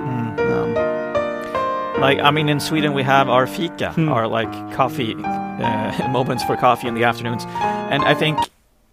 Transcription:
0, 0, Header, 1, 2, 480
1, 0, Start_track
1, 0, Tempo, 794702
1, 1193, Time_signature, 3, 2, 24, 8
1, 1675, Tempo, 828729
1, 3115, Tempo, 789474
1, 4555, Tempo, 756620
1, 5071, End_track
2, 0, Start_track
2, 0, Title_t, "Upright piano"
2, 0, Program_c, 0, 0
2, 0, Control_c, 0, 64, 127
2, 0, Note_on_c, 0, 43, 57
2, 0, Note_on_c, 0, 50, 44
2, 228, Note_on_c, 0, 70, 84
2, 237, Note_on_c, 0, 58, 47
2, 458, Note_on_c, 0, 75, 85
2, 477, Note_on_c, 0, 65, 52
2, 478, Note_off_c, 0, 70, 0
2, 688, Note_off_c, 0, 75, 0
2, 693, Note_on_c, 0, 74, 89
2, 930, Note_off_c, 0, 50, 0
2, 934, Note_on_c, 0, 72, 79
2, 950, Note_off_c, 0, 74, 0
2, 1168, Note_off_c, 0, 43, 0
2, 1170, Note_off_c, 0, 58, 0
2, 1173, Note_off_c, 0, 65, 0
2, 1174, Note_on_c, 0, 70, 72
2, 1191, Note_off_c, 0, 72, 0
2, 1192, Note_on_c, 0, 43, 60
2, 1200, Control_c, 0, 64, 0
2, 1321, Control_c, 0, 64, 127
2, 1438, Note_on_c, 0, 50, 39
2, 1674, Note_on_c, 0, 55, 43
2, 1910, Note_on_c, 0, 62, 41
2, 2362, Note_off_c, 0, 70, 0
2, 2372, Note_off_c, 0, 50, 0
2, 2613, Note_off_c, 0, 55, 0
2, 2614, Note_off_c, 0, 43, 0
2, 2615, Note_off_c, 0, 62, 0
2, 2638, Note_on_c, 0, 44, 45
2, 2644, Control_c, 0, 64, 0
2, 2762, Control_c, 0, 64, 127
2, 2878, Note_on_c, 0, 51, 35
2, 3103, Note_on_c, 0, 79, 69
2, 3115, Note_on_c, 0, 55, 38
2, 3336, Note_off_c, 0, 79, 0
2, 3344, Note_on_c, 0, 82, 74
2, 3360, Note_on_c, 0, 60, 43
2, 3575, Note_on_c, 0, 80, 69
2, 3599, Note_off_c, 0, 82, 0
2, 3775, Note_off_c, 0, 80, 0
2, 3785, Note_on_c, 0, 80, 48
2, 3812, Note_off_c, 0, 51, 0
2, 3816, Note_on_c, 0, 79, 61
2, 3831, Note_off_c, 0, 80, 0
2, 4049, Note_off_c, 0, 79, 0
2, 4052, Note_off_c, 0, 55, 0
2, 4053, Note_off_c, 0, 44, 0
2, 4056, Note_off_c, 0, 60, 0
2, 4082, Note_on_c, 0, 46, 57
2, 4084, Control_c, 0, 64, 0
2, 4178, Control_c, 0, 64, 127
2, 4324, Note_on_c, 0, 53, 44
2, 4508, Note_on_c, 0, 82, 54
2, 4545, Note_on_c, 0, 80, 81
2, 4552, Note_off_c, 0, 82, 0
2, 4559, Note_on_c, 0, 56, 50
2, 4787, Note_on_c, 0, 84, 85
2, 4800, Note_off_c, 0, 80, 0
2, 4806, Note_on_c, 0, 62, 50
2, 5030, Note_on_c, 0, 82, 88
2, 5038, Note_off_c, 0, 84, 0
2, 5071, Note_off_c, 0, 46, 0
2, 5071, Note_off_c, 0, 53, 0
2, 5071, Note_off_c, 0, 56, 0
2, 5071, Note_off_c, 0, 62, 0
2, 5071, Note_off_c, 0, 82, 0
2, 5071, End_track
0, 0, End_of_file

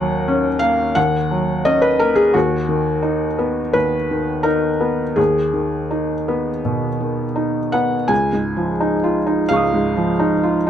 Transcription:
0, 0, Header, 1, 2, 480
1, 0, Start_track
1, 0, Tempo, 689655
1, 1630, Time_signature, 4, 2, 24, 8
1, 2112, Tempo, 723764
1, 5472, Tempo, 698487
1, 7251, End_track
2, 0, Start_track
2, 0, Title_t, "Felt piano"
2, 0, Program_c, 0, 0
2, 0, Control_c, 0, 64, 127
2, 0, Note_on_c, 0, 39, 66
2, 0, Note_on_c, 0, 54, 50
2, 0, Note_on_c, 0, 78, 96
2, 194, Note_on_c, 0, 61, 57
2, 336, Note_off_c, 0, 54, 0
2, 413, Note_on_c, 0, 77, 90
2, 424, Note_off_c, 0, 78, 0
2, 424, Note_on_c, 0, 58, 52
2, 577, Note_off_c, 0, 61, 0
2, 642, Note_off_c, 0, 39, 0
2, 662, Note_on_c, 0, 78, 93
2, 663, Note_off_c, 0, 77, 0
2, 670, Note_on_c, 0, 39, 55
2, 684, Control_c, 0, 64, 0
2, 791, Control_c, 0, 64, 127
2, 812, Note_off_c, 0, 58, 0
2, 913, Note_on_c, 0, 54, 47
2, 1147, Note_off_c, 0, 78, 0
2, 1149, Note_on_c, 0, 75, 91
2, 1153, Note_on_c, 0, 61, 54
2, 1264, Note_on_c, 0, 71, 83
2, 1270, Note_off_c, 0, 75, 0
2, 1295, Note_off_c, 0, 54, 0
2, 1387, Note_off_c, 0, 71, 0
2, 1388, Note_on_c, 0, 70, 87
2, 1399, Note_on_c, 0, 58, 53
2, 1499, Note_on_c, 0, 68, 85
2, 1509, Note_off_c, 0, 70, 0
2, 1535, Note_off_c, 0, 61, 0
2, 1602, Note_off_c, 0, 39, 0
2, 1625, Note_off_c, 0, 68, 0
2, 1627, Note_on_c, 0, 66, 83
2, 1634, Note_off_c, 0, 58, 0
2, 1634, Note_on_c, 0, 39, 63
2, 1641, Control_c, 0, 64, 0
2, 1771, Control_c, 0, 64, 127
2, 1870, Note_on_c, 0, 51, 50
2, 2105, Note_on_c, 0, 63, 50
2, 2252, Note_off_c, 0, 51, 0
2, 2345, Note_on_c, 0, 59, 50
2, 2489, Note_off_c, 0, 63, 0
2, 2562, Note_off_c, 0, 39, 0
2, 2576, Note_on_c, 0, 71, 81
2, 2584, Note_on_c, 0, 39, 50
2, 2585, Note_off_c, 0, 66, 0
2, 2727, Note_off_c, 0, 59, 0
2, 2825, Note_on_c, 0, 51, 45
2, 3038, Note_on_c, 0, 70, 79
2, 3047, Note_on_c, 0, 63, 48
2, 3051, Note_off_c, 0, 71, 0
2, 3201, Note_off_c, 0, 51, 0
2, 3286, Note_on_c, 0, 59, 46
2, 3435, Note_off_c, 0, 63, 0
2, 3509, Note_off_c, 0, 39, 0
2, 3521, Note_on_c, 0, 68, 67
2, 3528, Note_off_c, 0, 70, 0
2, 3529, Note_on_c, 0, 39, 54
2, 3533, Note_off_c, 0, 59, 0
2, 3548, Control_c, 0, 64, 0
2, 3657, Control_c, 0, 64, 127
2, 3770, Note_on_c, 0, 51, 41
2, 4017, Note_on_c, 0, 63, 44
2, 4167, Note_off_c, 0, 51, 0
2, 4266, Note_on_c, 0, 59, 44
2, 4410, Note_off_c, 0, 63, 0
2, 4481, Note_off_c, 0, 39, 0
2, 4508, Note_on_c, 0, 47, 40
2, 4653, Note_off_c, 0, 59, 0
2, 4744, Note_on_c, 0, 51, 38
2, 4893, Note_off_c, 0, 47, 0
2, 4978, Note_on_c, 0, 63, 44
2, 5132, Note_off_c, 0, 51, 0
2, 5221, Note_on_c, 0, 78, 79
2, 5225, Note_off_c, 0, 68, 0
2, 5228, Note_on_c, 0, 59, 42
2, 5371, Note_off_c, 0, 63, 0
2, 5457, Note_on_c, 0, 80, 78
2, 5462, Note_on_c, 0, 37, 58
2, 5466, Note_off_c, 0, 78, 0
2, 5469, Note_off_c, 0, 59, 0
2, 5485, Control_c, 0, 64, 0
2, 5604, Control_c, 0, 64, 127
2, 5628, Note_on_c, 0, 44, 40
2, 5792, Note_on_c, 0, 53, 45
2, 5887, Note_off_c, 0, 44, 0
2, 5955, Note_on_c, 0, 63, 50
2, 6049, Note_off_c, 0, 53, 0
2, 6115, Note_on_c, 0, 65, 50
2, 6210, Note_off_c, 0, 63, 0
2, 6272, Note_on_c, 0, 63, 51
2, 6369, Note_off_c, 0, 65, 0
2, 6400, Note_off_c, 0, 37, 0
2, 6424, Note_on_c, 0, 77, 94
2, 6425, Note_off_c, 0, 80, 0
2, 6436, Note_on_c, 0, 37, 54
2, 6457, Note_on_c, 0, 85, 39
2, 6477, Note_on_c, 0, 87, 40
2, 6528, Note_off_c, 0, 63, 0
2, 6597, Note_on_c, 0, 44, 50
2, 6753, Note_on_c, 0, 53, 48
2, 6852, Note_off_c, 0, 44, 0
2, 6911, Note_on_c, 0, 63, 52
2, 7009, Note_off_c, 0, 53, 0
2, 7074, Note_on_c, 0, 65, 50
2, 7167, Note_off_c, 0, 63, 0
2, 7251, Note_off_c, 0, 37, 0
2, 7251, Note_off_c, 0, 65, 0
2, 7251, Note_off_c, 0, 77, 0
2, 7251, Note_off_c, 0, 85, 0
2, 7251, Note_off_c, 0, 87, 0
2, 7251, End_track
0, 0, End_of_file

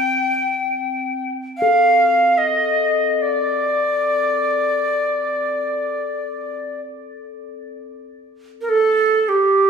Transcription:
0, 0, Header, 1, 3, 480
1, 0, Start_track
1, 0, Tempo, 500000
1, 9304, End_track
2, 0, Start_track
2, 0, Title_t, "Native American-style wooden flute"
2, 0, Program_c, 0, 77
2, 0, Note_on_c, 0, 79, 90
2, 1258, Note_off_c, 0, 79, 0
2, 1512, Note_on_c, 0, 77, 83
2, 2282, Note_on_c, 0, 75, 79
2, 2296, Note_off_c, 0, 77, 0
2, 3088, Note_on_c, 0, 74, 78
2, 3103, Note_off_c, 0, 75, 0
2, 6535, Note_off_c, 0, 74, 0
2, 8269, Note_on_c, 0, 70, 60
2, 8345, Note_on_c, 0, 69, 88
2, 8359, Note_off_c, 0, 70, 0
2, 8914, Note_on_c, 0, 67, 79
2, 8928, Note_off_c, 0, 69, 0
2, 9304, Note_off_c, 0, 67, 0
2, 9304, End_track
3, 0, Start_track
3, 0, Title_t, "Singing bowl"
3, 0, Program_c, 1, 14
3, 0, Note_on_c, 1, 60, 45
3, 1555, Note_on_c, 1, 69, 64
3, 4231, Note_off_c, 1, 60, 0
3, 8957, Note_off_c, 1, 69, 0
3, 9304, End_track
0, 0, End_of_file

